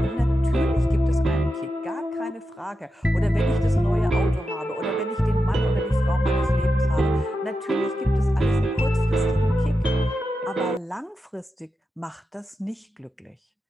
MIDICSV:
0, 0, Header, 1, 5, 480
1, 0, Start_track
1, 0, Key_signature, 0, "minor"
1, 0, Tempo, 715990
1, 123, Time_signature, 4, 2, 24, 8
1, 7220, End_track
2, 0, Start_track
2, 0, Title_t, "Clean electric guitar"
2, 0, Program_c, 0, 27
2, 27, Note_on_c, 0, 72, 59
2, 30, Note_on_c, 0, 69, 53
2, 35, Note_on_c, 0, 64, 45
2, 82, Note_off_c, 0, 72, 0
2, 84, Note_off_c, 0, 69, 0
2, 86, Note_off_c, 0, 64, 0
2, 356, Note_on_c, 0, 64, 91
2, 362, Note_on_c, 0, 67, 91
2, 366, Note_on_c, 0, 72, 88
2, 469, Note_off_c, 0, 64, 0
2, 472, Note_off_c, 0, 67, 0
2, 474, Note_off_c, 0, 72, 0
2, 837, Note_on_c, 0, 64, 85
2, 841, Note_on_c, 0, 67, 86
2, 846, Note_on_c, 0, 72, 96
2, 949, Note_off_c, 0, 64, 0
2, 951, Note_off_c, 0, 67, 0
2, 954, Note_off_c, 0, 72, 0
2, 2270, Note_on_c, 0, 64, 94
2, 2274, Note_on_c, 0, 69, 93
2, 2279, Note_on_c, 0, 72, 112
2, 2385, Note_off_c, 0, 64, 0
2, 2387, Note_off_c, 0, 69, 0
2, 2390, Note_off_c, 0, 72, 0
2, 2753, Note_on_c, 0, 64, 90
2, 2758, Note_on_c, 0, 69, 88
2, 2762, Note_on_c, 0, 72, 90
2, 2867, Note_off_c, 0, 64, 0
2, 2869, Note_off_c, 0, 69, 0
2, 2871, Note_off_c, 0, 72, 0
2, 3232, Note_on_c, 0, 64, 83
2, 3238, Note_on_c, 0, 69, 100
2, 3241, Note_on_c, 0, 72, 94
2, 3346, Note_off_c, 0, 64, 0
2, 3349, Note_off_c, 0, 69, 0
2, 3351, Note_off_c, 0, 72, 0
2, 3714, Note_on_c, 0, 64, 80
2, 3722, Note_on_c, 0, 69, 92
2, 3724, Note_on_c, 0, 72, 97
2, 3827, Note_off_c, 0, 64, 0
2, 3831, Note_off_c, 0, 69, 0
2, 3832, Note_off_c, 0, 72, 0
2, 3864, Note_on_c, 0, 72, 59
2, 3867, Note_on_c, 0, 69, 57
2, 3871, Note_on_c, 0, 64, 53
2, 3920, Note_off_c, 0, 72, 0
2, 3921, Note_off_c, 0, 69, 0
2, 3923, Note_off_c, 0, 64, 0
2, 4194, Note_on_c, 0, 64, 105
2, 4198, Note_on_c, 0, 67, 110
2, 4202, Note_on_c, 0, 72, 113
2, 4307, Note_off_c, 0, 64, 0
2, 4309, Note_off_c, 0, 67, 0
2, 4311, Note_off_c, 0, 72, 0
2, 4676, Note_on_c, 0, 64, 85
2, 4681, Note_on_c, 0, 67, 97
2, 4684, Note_on_c, 0, 72, 87
2, 4788, Note_off_c, 0, 64, 0
2, 4790, Note_off_c, 0, 67, 0
2, 4792, Note_off_c, 0, 72, 0
2, 5157, Note_on_c, 0, 64, 99
2, 5161, Note_on_c, 0, 67, 113
2, 5165, Note_on_c, 0, 72, 103
2, 5268, Note_off_c, 0, 64, 0
2, 5270, Note_off_c, 0, 67, 0
2, 5272, Note_off_c, 0, 72, 0
2, 5634, Note_on_c, 0, 64, 90
2, 5639, Note_on_c, 0, 67, 93
2, 5641, Note_on_c, 0, 72, 108
2, 5747, Note_off_c, 0, 64, 0
2, 5749, Note_off_c, 0, 67, 0
2, 5750, Note_off_c, 0, 72, 0
2, 5785, Note_on_c, 0, 72, 68
2, 5790, Note_on_c, 0, 67, 59
2, 5793, Note_on_c, 0, 64, 52
2, 5840, Note_off_c, 0, 72, 0
2, 5842, Note_off_c, 0, 67, 0
2, 5844, Note_off_c, 0, 64, 0
2, 6116, Note_on_c, 0, 64, 97
2, 6119, Note_on_c, 0, 69, 106
2, 6124, Note_on_c, 0, 72, 115
2, 6227, Note_off_c, 0, 64, 0
2, 6229, Note_off_c, 0, 69, 0
2, 6232, Note_off_c, 0, 72, 0
2, 6599, Note_on_c, 0, 64, 94
2, 6604, Note_on_c, 0, 69, 101
2, 6608, Note_on_c, 0, 72, 105
2, 6709, Note_off_c, 0, 64, 0
2, 6711, Note_off_c, 0, 69, 0
2, 6713, Note_off_c, 0, 72, 0
2, 7081, Note_on_c, 0, 64, 93
2, 7084, Note_on_c, 0, 69, 98
2, 7088, Note_on_c, 0, 72, 105
2, 7190, Note_off_c, 0, 64, 0
2, 7192, Note_off_c, 0, 69, 0
2, 7194, Note_off_c, 0, 72, 0
2, 7220, End_track
3, 0, Start_track
3, 0, Title_t, "Tonewheel organ"
3, 0, Program_c, 1, 16
3, 0, Note_on_c, 1, 64, 96
3, 1541, Note_off_c, 1, 64, 0
3, 2046, Note_on_c, 1, 64, 77
3, 2525, Note_on_c, 1, 65, 94
3, 2538, Note_off_c, 1, 64, 0
3, 2747, Note_off_c, 1, 65, 0
3, 2763, Note_on_c, 1, 67, 80
3, 2871, Note_off_c, 1, 67, 0
3, 3002, Note_on_c, 1, 69, 95
3, 3695, Note_off_c, 1, 69, 0
3, 3717, Note_on_c, 1, 71, 102
3, 3956, Note_on_c, 1, 72, 116
3, 3966, Note_off_c, 1, 71, 0
3, 4678, Note_on_c, 1, 69, 88
3, 4700, Note_off_c, 1, 72, 0
3, 4918, Note_on_c, 1, 67, 90
3, 4926, Note_off_c, 1, 69, 0
3, 5612, Note_off_c, 1, 67, 0
3, 5891, Note_on_c, 1, 69, 96
3, 6370, Note_on_c, 1, 71, 122
3, 6380, Note_off_c, 1, 69, 0
3, 6475, Note_off_c, 1, 71, 0
3, 6607, Note_on_c, 1, 72, 101
3, 6848, Note_on_c, 1, 71, 110
3, 6850, Note_off_c, 1, 72, 0
3, 7220, Note_off_c, 1, 71, 0
3, 7220, End_track
4, 0, Start_track
4, 0, Title_t, "Fingered electric bass"
4, 0, Program_c, 2, 33
4, 126, Note_on_c, 2, 36, 97
4, 488, Note_off_c, 2, 36, 0
4, 512, Note_on_c, 2, 35, 75
4, 598, Note_off_c, 2, 35, 0
4, 604, Note_on_c, 2, 36, 90
4, 828, Note_off_c, 2, 36, 0
4, 843, Note_on_c, 2, 38, 85
4, 982, Note_off_c, 2, 38, 0
4, 2042, Note_on_c, 2, 33, 106
4, 2405, Note_off_c, 2, 33, 0
4, 2432, Note_on_c, 2, 31, 88
4, 2517, Note_off_c, 2, 31, 0
4, 2523, Note_on_c, 2, 33, 93
4, 2747, Note_off_c, 2, 33, 0
4, 2763, Note_on_c, 2, 35, 100
4, 2901, Note_off_c, 2, 35, 0
4, 3481, Note_on_c, 2, 33, 109
4, 3705, Note_off_c, 2, 33, 0
4, 3723, Note_on_c, 2, 35, 98
4, 3861, Note_off_c, 2, 35, 0
4, 3959, Note_on_c, 2, 36, 103
4, 4323, Note_off_c, 2, 36, 0
4, 4352, Note_on_c, 2, 35, 91
4, 4436, Note_off_c, 2, 35, 0
4, 4446, Note_on_c, 2, 36, 87
4, 4668, Note_off_c, 2, 36, 0
4, 4684, Note_on_c, 2, 38, 95
4, 4821, Note_off_c, 2, 38, 0
4, 5404, Note_on_c, 2, 36, 108
4, 5627, Note_off_c, 2, 36, 0
4, 5644, Note_on_c, 2, 31, 92
4, 5781, Note_off_c, 2, 31, 0
4, 5884, Note_on_c, 2, 33, 100
4, 6245, Note_off_c, 2, 33, 0
4, 6272, Note_on_c, 2, 31, 85
4, 6356, Note_off_c, 2, 31, 0
4, 6363, Note_on_c, 2, 33, 103
4, 6586, Note_off_c, 2, 33, 0
4, 6604, Note_on_c, 2, 35, 102
4, 6741, Note_off_c, 2, 35, 0
4, 7220, End_track
5, 0, Start_track
5, 0, Title_t, "Muted clean electric guitar strokes"
5, 746, Note_on_c, 9, 29, 45
5, 813, Note_off_c, 9, 29, 0
5, 2662, Note_on_c, 9, 29, 61
5, 2729, Note_off_c, 9, 29, 0
5, 3145, Note_on_c, 9, 29, 46
5, 3212, Note_off_c, 9, 29, 0
5, 4586, Note_on_c, 9, 29, 49
5, 4653, Note_off_c, 9, 29, 0
5, 6506, Note_on_c, 9, 29, 60
5, 6573, Note_off_c, 9, 29, 0
5, 6989, Note_on_c, 9, 29, 52
5, 7056, Note_off_c, 9, 29, 0
5, 7220, End_track
0, 0, End_of_file